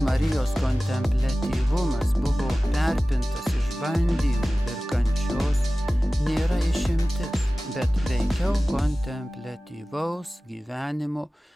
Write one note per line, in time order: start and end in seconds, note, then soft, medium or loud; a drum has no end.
0.00 8.75 G3 medium
0.00 8.75 D4 medium
0.00 8.75 D5 medium
0.00 1.03 G5 medium
0.08 0.30 G2 medium
0.08 kick loud
0.08 snare medium
0.08 closed hi-hat medium
0.08 tambourine soft
0.14 snare medium
0.14 closed hi-hat medium
0.21 snare medium
0.21 snare soft
0.21 closed hi-hat soft
0.21 closed hi-hat medium
0.21 tambourine soft
0.26 snare medium
0.26 closed hi-hat medium
0.32 kick medium
0.32 cross-stick medium
0.32 open hi-hat loud
0.32 open hi-hat medium
0.32 tambourine medium
0.45 snare soft
0.45 closed hi-hat soft
0.45 tambourine soft
0.56 1.03 G2 medium
0.56 kick loud
0.56 snare loud
0.56 closed hi-hat medium
0.56 tambourine soft
0.69 snare medium
0.69 closed hi-hat soft
0.69 tambourine soft
0.80 cross-stick medium
0.80 closed hi-hat medium
0.80 open hi-hat loud
0.80 tambourine medium
0.94 closed hi-hat soft
0.94 tambourine soft
1.04 1.40 G1 loud
1.04 8.77 A5 medium
1.04 kick loud
1.04 closed hi-hat medium
1.04 tambourine soft
1.18 snare medium
1.18 closed hi-hat soft
1.18 tambourine soft
1.29 closed hi-hat medium
1.29 open hi-hat loud
1.29 tambourine medium
1.42 1.51 G1 loud
1.42 snare medium
1.42 closed hi-hat soft
1.42 tambourine soft
1.53 2.00 G1 loud
1.53 kick loud
1.53 snare loud
1.53 closed hi-hat medium
1.53 tambourine soft
1.67 closed hi-hat soft
1.67 tambourine soft
1.76 closed hi-hat medium
1.76 open hi-hat loud
1.76 tambourine medium
1.91 closed hi-hat soft
1.91 tambourine soft
2.01 2.13 G1 medium
2.01 kick loud
2.01 cross-stick medium
2.01 closed hi-hat medium
2.01 tambourine soft
2.15 2.61 G1 loud
2.15 closed hi-hat soft
2.15 tambourine soft
2.25 kick medium
2.25 closed hi-hat medium
2.25 open hi-hat loud
2.25 tambourine medium
2.39 cross-stick medium
2.39 snare soft
2.39 closed hi-hat soft
2.39 tambourine soft
2.49 kick loud
2.49 snare loud
2.49 closed hi-hat medium
2.49 tambourine soft
2.63 2.85 A#1 loud
2.63 snare soft
2.63 tambourine soft
2.73 cross-stick medium
2.73 closed hi-hat medium
2.73 open hi-hat loud
2.73 tambourine medium
2.88 3.34 G1 medium
2.88 closed hi-hat medium
2.88 tambourine soft
2.98 kick loud
2.98 closed hi-hat medium
2.98 tambourine soft
3.12 closed hi-hat soft
3.12 tambourine soft
3.22 closed hi-hat medium
3.22 open hi-hat loud
3.22 tambourine medium
3.36 snare soft
3.36 closed hi-hat medium
3.36 tambourine soft
3.46 kick loud
3.46 snare loud
3.46 closed hi-hat medium
3.46 tambourine soft
3.60 closed hi-hat soft
3.60 tambourine soft
3.70 closed hi-hat medium
3.70 open hi-hat loud
3.70 tambourine medium
3.85 closed hi-hat medium
3.85 tambourine soft
3.95 kick loud
3.95 closed hi-hat medium
3.95 tambourine soft
4.09 4.55 G1 loud
4.09 snare soft
4.09 closed hi-hat soft
4.09 tambourine soft
4.18 kick medium
4.18 cross-stick medium
4.18 open hi-hat medium
4.18 open hi-hat loud
4.18 tambourine medium
4.33 snare medium
4.33 closed hi-hat medium
4.33 tambourine soft
4.43 kick loud
4.43 snare loud
4.43 closed hi-hat medium
4.43 tambourine soft
4.57 snare medium
4.57 tambourine soft
4.67 cross-stick medium
4.67 closed hi-hat medium
4.67 open hi-hat loud
4.67 tambourine medium
4.81 closed hi-hat medium
4.81 tambourine soft
4.92 5.27 G1 loud
4.92 kick loud
4.92 closed hi-hat loud
4.92 closed hi-hat medium
4.92 tambourine soft
5.05 snare medium
5.05 closed hi-hat soft
5.05 tambourine soft
5.16 closed hi-hat medium
5.16 open hi-hat loud
5.16 tambourine medium
5.30 5.38 G1 medium
5.30 snare soft
5.30 closed hi-hat medium
5.30 tambourine soft
5.40 5.87 G1 loud
5.40 kick loud
5.40 snare loud
5.40 closed hi-hat medium
5.40 tambourine soft
5.54 closed hi-hat soft
5.54 tambourine soft
5.64 closed hi-hat medium
5.64 open hi-hat loud
5.64 tambourine medium
5.78 closed hi-hat medium
5.78 tambourine soft
5.88 6.00 G1 loud
5.88 kick loud
5.88 cross-stick medium
5.88 closed hi-hat medium
5.88 tambourine soft
6.02 6.48 G1 loud
6.02 closed hi-hat soft
6.02 tambourine soft
6.12 kick medium
6.12 closed hi-hat medium
6.12 open hi-hat loud
6.12 tambourine medium
6.26 cross-stick medium
6.26 snare soft
6.26 closed hi-hat medium
6.26 tambourine soft
6.36 kick loud
6.36 snare loud
6.36 closed hi-hat medium
6.36 tambourine soft
6.51 6.73 A#1 loud
6.51 snare soft
6.51 tambourine soft
6.61 cross-stick medium
6.61 snare loud
6.61 closed hi-hat medium
6.61 open hi-hat loud
6.61 tambourine medium
6.75 7.21 G1 medium
6.75 snare loud
6.75 closed hi-hat medium
6.75 tambourine soft
6.85 kick loud
6.85 snare loud
6.85 closed hi-hat medium
6.85 tambourine soft
6.99 snare loud
6.99 closed hi-hat soft
6.99 closed hi-hat medium
6.99 tambourine soft
7.09 closed hi-hat medium
7.09 open hi-hat loud
7.09 tambourine medium
7.23 cross-stick medium
7.23 snare soft
7.23 closed hi-hat medium
7.23 tambourine soft
7.33 kick loud
7.33 snare loud
7.33 closed hi-hat medium
7.33 tambourine soft
7.47 closed hi-hat soft
7.47 tambourine soft
7.58 snare loud
7.58 closed hi-hat medium
7.58 open hi-hat loud
7.58 tambourine medium
7.72 closed hi-hat medium
7.72 tambourine soft
7.81 kick loud
7.81 snare loud
7.81 closed hi-hat medium
7.81 tambourine soft
7.96 snare soft
7.96 closed hi-hat soft
7.96 tambourine soft
8.06 kick medium
8.06 cross-stick medium
8.06 open hi-hat medium
8.06 open hi-hat loud
8.06 tambourine medium
8.20 8.42 G1 loud
8.20 snare medium
8.20 closed hi-hat medium
8.20 tambourine soft
8.30 kick loud
8.30 snare loud
8.30 closed hi-hat medium
8.30 tambourine soft
8.44 8.66 A1 loud
8.44 snare medium
8.44 closed hi-hat soft
8.44 tambourine soft
8.55 cross-stick medium
8.55 closed hi-hat medium
8.55 open hi-hat loud
8.55 tambourine medium
8.68 8.77 G1 medium
8.68 closed hi-hat medium
8.68 tambourine soft
8.79 9.01 G1 loud
8.79 9.01 G3 medium
8.79 9.01 D4 medium
8.79 9.01 D5 medium
8.79 9.01 G5 medium
8.79 kick loud
8.79 open hi-hat medium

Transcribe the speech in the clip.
Marijos kontemplatyvumas buvo perpintas išbandymų ir kančios, nėra išimtis, bet veikiau kontemplatyvaus gyvenimo